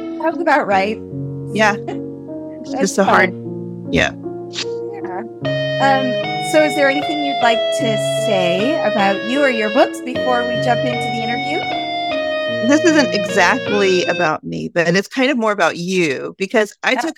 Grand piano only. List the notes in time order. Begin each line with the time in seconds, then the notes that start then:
Already playing: C#3 A3 B3 C#4 E4
0.31 C#4
0.71 F#2
1.11 C#3
1.49 A#3
1.89 C#4
2.28 D#4
2.67 C#4
3.06 A#2
3.45 F3
3.85 C#4
4.23 F4
4.62 A#4
5.01 F4
5.41 C#3
5.80 G#3
6.21 D#3
6.61 G#4
6.99 C#5
7.39 G#4
7.79 C#3
8.17 A3
8.57 C#4
8.96 E4
9.35 A4
9.74 E4
10.15 F#2
10.54 C#3
10.92 A#3
11.31 C#4
11.69 D#4
12.09 C#4
12.47 A#2
12.87 F3
13.26 A#3
13.66 C#4
14.05 F4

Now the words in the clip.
sounds about right yeah it's just a hard yeah yeah um so is there anything you'd like to say about you or your books before we jump into the interview this isn't exactly about me, but it's kind of more about you because I took